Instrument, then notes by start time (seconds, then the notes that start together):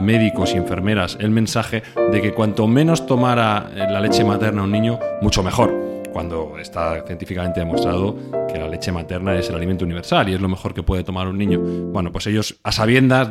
grand piano
Already playing: G2 D3 A#3 F4 C5 D5
0.13 E5
0.33 C3 A#3
0.40 D4 A#4 D5 F5
0.45 F4
1.96 F4 A#4 D5
2.85 C4 G4 E5
3.17 D5
3.80 E5
4.06 G2 G3 A#3 F4 A#4 D5 F5
4.73 E5
5.01 D5
5.59 G3 D4 F4 C5
6.81 D5
7.44 E5
7.71 C3 A#3 D4 F4 A#4 D5 F5
8.33 G4 A#4 E5
9.27 F4 A#4 D5
11.47 F2 F3 A3 E4 A4